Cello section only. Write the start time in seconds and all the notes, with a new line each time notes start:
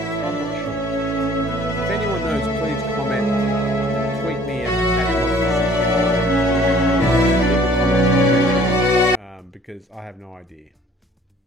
Already playing: E4
0.24 D4
0.65 C#4
1.47 B3
2.29 A3
3.08 G#3
3.86 A3
4.66 F#4
5.07 E4
5.48 D4
6.25 C#4
7.01 E4
7.40 D4
7.81 C#4
8.68 F#4